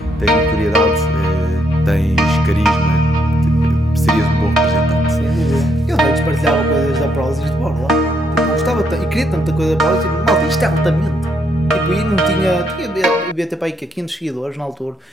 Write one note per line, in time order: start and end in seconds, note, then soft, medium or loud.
0.00 12.38 D#3 medium
0.00 0.25 A#3 medium
0.00 12.38 A#3 medium
0.00 0.25 D#4 medium
0.00 0.25 A#4 medium
0.00 12.38 A#4 medium
0.00 0.25 D#5 medium
0.00 5.74 D#5 medium
0.27 0.49 A#3 medium
0.27 0.49 D#4 medium
0.27 0.49 A#4 medium
0.27 0.49 D#5 medium
0.75 2.16 A#3 medium
0.75 2.16 D#4 medium
0.75 2.16 A#4 medium
0.75 2.16 D#5 medium
2.18 2.40 A#3 medium
2.18 2.40 D#4 medium
2.18 2.40 A#4 medium
2.18 2.40 D#5 medium
2.66 4.06 A#3 medium
2.66 4.06 D#4 medium
2.66 4.06 A#4 medium
2.66 4.06 D#5 medium
4.09 4.30 A#3 medium
4.09 4.30 D#4 medium
4.09 4.30 A#4 medium
4.09 4.30 D#5 medium
4.56 5.97 A#3 medium
4.56 5.97 D#4 medium
4.56 5.97 A#4 medium
4.56 5.97 D#5 medium
5.75 12.41 G#5 medium
5.99 6.21 A#3 medium
5.99 6.21 D#4 medium
5.99 6.21 A#4 medium
5.99 6.21 D#5 medium
6.47 7.87 A#3 medium
6.47 7.87 D#4 medium
6.47 7.87 A#4 medium
6.47 7.87 D#5 medium
7.90 8.11 A#3 medium
7.90 8.11 D#4 medium
7.90 8.11 A#4 medium
7.90 8.11 D#5 medium
8.37 9.78 A#3 medium
8.37 9.78 D#4 medium
8.37 9.78 A#4 medium
8.37 9.78 D#5 medium
9.80 10.02 A#3 medium
9.80 10.02 D#4 medium
9.80 10.02 A#4 medium
9.80 10.02 D#5 medium
10.28 11.68 A#3 medium
10.28 11.68 D#4 medium
10.28 11.68 A#4 medium
10.28 11.68 D#5 medium
11.70 11.92 A#3 medium
11.70 11.92 D#4 medium
11.70 11.92 A#4 medium
11.70 11.92 D#5 medium
12.18 13.01 A#3 medium
12.18 13.01 D#4 medium
12.18 13.01 A#4 medium
12.18 13.01 D#5 medium
13.04 13.15 A#3 medium
13.04 13.15 D#4 medium
13.04 13.15 A#4 medium
13.04 13.15 C#5 loud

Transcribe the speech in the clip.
tens notoriedade, uh, tens carisma, serias um bom representante. Sem dúvida. Eu antes partilhava coisas da Prozis de Borla. Tipo, eu gostava e queria tanta coisa da Prozis, tipo, malta, isto é altamente. Tipo, e não tinha, tinha BT para aí 500 seguidores na altura.